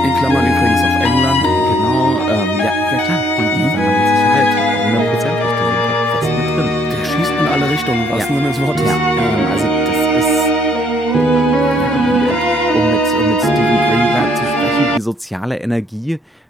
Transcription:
0.00 0.25 F2 soft
0.00 0.19 D4 soft
0.00 0.25 D4 soft
0.00 1.43 F4 soft
0.00 0.19 G#4 soft
0.00 0.25 G#4 soft
0.00 0.25 A#4 soft
0.00 0.31 A#5 soft
0.28 1.39 F2 soft
0.28 1.39 D4 soft
0.28 1.39 G#4 soft
0.28 1.39 A#4 soft
0.28 1.07 G#5 medium
1.04 1.34 D4 soft
1.04 1.33 G#4 soft
1.04 1.46 B5 medium
1.41 3.74 F#2 soft
1.41 3.75 D#4 soft
1.41 3.79 D#4 medium
1.41 3.75 F#4 soft
1.41 3.75 A#4 soft
1.41 2.20 A#5 medium
2.20 2.51 D#4 soft
2.20 2.50 F#4 soft
2.20 2.60 D#5 medium
2.59 3.01 G#5 medium
2.99 3.78 F#5 soft
3.39 3.70 D#4 soft
3.39 3.69 F#4 soft
3.77 4.95 G#2 soft
3.77 5.02 B3 soft
3.77 4.95 D#4 soft
3.77 4.95 G#4 soft
3.77 4.95 B4 soft
3.77 5.00 B4 medium
3.77 4.59 G#5 medium
4.57 5.00 F5 soft
4.97 6.19 A#2 soft
4.97 6.19 A#3 soft
4.97 6.23 A#3 soft
4.97 6.20 G#4 soft
4.97 6.25 G#4 soft
4.97 6.26 A#4 soft
4.97 6.20 A#4 soft
4.97 5.42 D#5 soft
5.40 6.23 D5 soft
6.21 8.72 D#2 soft
6.21 8.72 A#3 soft
6.21 8.53 A#3 soft
6.21 8.73 F#4 soft
6.21 8.56 F#4 soft
6.21 7.08 F#4 soft
6.21 8.73 A#4 soft
6.21 7.07 D#5 soft
7.09 7.52 D4 soft
7.09 7.53 D5 soft
7.50 7.94 F#4 soft
7.50 7.95 F#5 soft
7.92 8.78 F4 soft
7.92 8.75 F5 soft
8.75 11.09 D#2 soft
8.75 11.09 A#3 soft
8.75 11.10 F#4 soft
8.75 9.19 F#4 medium
8.75 11.10 A#4 soft
8.75 11.11 A#4 medium
8.75 9.19 F#5 soft
8.75 11.16 F#5 soft
9.18 9.40 F4 medium
9.18 9.37 F5 soft
9.38 9.58 C#4 soft
9.38 9.59 C#5 soft
9.56 10.74 D#4 medium
9.56 10.77 D#5 soft
10.75 11.14 A#3 soft
10.75 11.13 A#4 soft
11.12 13.39 D#2 soft
11.12 11.54 B3 medium
11.12 13.39 B3 soft
11.12 13.40 D#4 soft
11.12 13.40 G#4 soft
11.12 11.55 B4 soft
11.12 13.45 B4 medium
11.12 12.30 G#5 soft
11.52 11.94 C#4 medium
11.52 11.93 C#5 soft
11.92 12.32 B3 medium
11.92 12.32 B4 soft
12.30 12.71 F4 medium
12.30 12.69 F5 soft
12.30 13.44 A#5 soft
12.68 13.42 D#4 medium
12.68 13.43 D#5 soft
13.42 14.97 D2 soft
13.42 14.97 A#3 soft
13.42 14.21 F4 medium
13.42 14.97 F4 soft
13.42 14.57 G#4 soft
13.42 14.97 G#4 soft
13.42 14.20 F5 soft
13.42 14.59 G#5 soft
14.19 14.97 D4 medium
14.19 14.97 D5 medium
14.57 14.97 A#4 soft
14.57 14.97 F5 soft

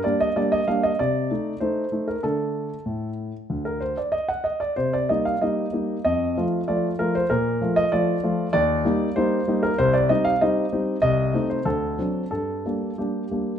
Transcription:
0.04 0.27 G3 soft
0.04 0.27 A#3 soft
0.04 0.28 D4 soft
0.04 0.20 D5 medium
0.20 0.36 D#5 medium
0.36 0.59 G3 soft
0.36 0.59 A#3 soft
0.36 0.59 D4 soft
0.36 0.52 D5 medium
0.52 0.67 D#5 medium
0.68 0.90 G3 soft
0.68 0.90 A#3 soft
0.68 0.91 D4 soft
0.68 0.83 F5 medium
0.83 0.99 D#5 medium
0.99 1.29 C3 medium
0.99 1.57 D5 medium
1.31 1.52 A3 soft
1.31 1.53 D#4 soft
1.60 1.83 A3 soft
1.60 1.84 D#4 soft
1.60 2.07 C5 medium
1.92 2.14 A3 soft
1.92 2.15 D#4 soft
2.08 2.23 A#4 medium
2.23 2.68 D3 soft
2.23 2.74 A3 soft
2.23 2.74 D4 soft
2.23 3.09 A4 medium
2.86 3.30 A2 soft
3.50 3.94 D2 soft
3.65 3.81 A#4 medium
3.80 3.97 C5 medium
3.97 4.13 D5 medium
4.12 4.29 D#5 medium
4.29 4.45 F#5 medium
4.44 4.61 D#5 medium
4.60 4.77 D5 medium
4.76 5.08 C3 soft
4.76 4.93 C5 medium
4.93 5.10 D5 medium
5.09 5.33 G3 soft
5.09 5.33 A#3 soft
5.09 5.33 D#4 soft
5.09 5.25 D#5 medium
5.25 5.42 F5 medium
5.41 5.65 G3 soft
5.41 5.65 A#3 soft
5.41 5.65 D#4 soft
5.41 6.03 D#5 medium
5.73 5.96 G3 soft
5.73 5.96 A#3 soft
5.73 5.96 D#4 soft
6.05 6.36 F2 medium
6.05 6.42 D#5 medium
6.37 6.60 F3 soft
6.37 6.60 A3 soft
6.37 6.60 F4 soft
6.68 6.91 F3 soft
6.68 6.91 A3 soft
6.68 6.91 F4 soft
6.68 6.87 D5 medium
6.99 7.22 F3 soft
6.99 7.22 A3 soft
6.99 7.22 F4 soft
6.99 7.15 A#4 medium
7.15 7.30 C5 medium
7.30 7.60 A#2 medium
7.30 7.77 A#4 medium
7.61 7.84 F3 soft
7.61 7.84 A3 soft
7.61 7.84 F4 soft
7.76 7.92 D#5 medium
7.92 8.15 F3 soft
7.92 8.15 A3 soft
7.92 8.15 F4 medium
7.92 8.51 D5 medium
8.23 8.46 F3 soft
8.23 8.46 A3 soft
8.23 8.46 F4 medium
8.53 8.84 D#2 medium
8.53 9.16 D5 medium
8.85 9.07 G3 medium
8.85 9.08 A#3 medium
8.85 9.08 D#4 medium
9.16 9.39 G3 medium
9.16 9.39 A#3 soft
9.16 9.39 D#4 medium
9.16 9.63 C5 medium
9.48 9.70 G3 soft
9.48 9.70 A#3 soft
9.48 9.70 D#4 medium
9.63 9.79 A#4 medium
9.78 10.09 C2 medium
9.78 9.94 C5 medium
9.93 10.09 D5 medium
10.09 10.32 G3 soft
10.09 10.32 C4 soft
10.09 10.33 D#4 medium
10.09 10.25 D#5 medium
10.25 10.41 F5 medium
10.41 10.64 G3 medium
10.41 10.64 C4 medium
10.41 10.64 D#4 medium
10.41 11.00 D#5 medium
10.73 10.95 G3 soft
10.73 10.95 C4 soft
10.73 10.96 D#4 medium
11.02 11.34 C2 medium
11.02 11.46 D#5 medium
11.34 11.57 A3 soft
11.34 11.58 C4 soft
11.34 11.58 D#4 soft
11.50 11.67 C5 medium
11.65 11.98 D2 medium
11.65 12.29 A4 medium
11.98 12.23 F#3 soft
11.98 12.23 C4 soft
11.98 12.23 D4 soft
12.31 12.64 G2 soft
12.31 12.98 A4 medium
12.65 12.89 G3 soft
12.65 12.90 A#3 soft
12.65 12.90 D4 soft
12.98 13.22 G3 soft
12.98 13.23 A#3 soft
12.98 13.23 D4 soft
12.98 13.58 G4 soft
13.31 13.55 G3 soft
13.31 13.55 A#3 soft
13.31 13.56 D4 soft

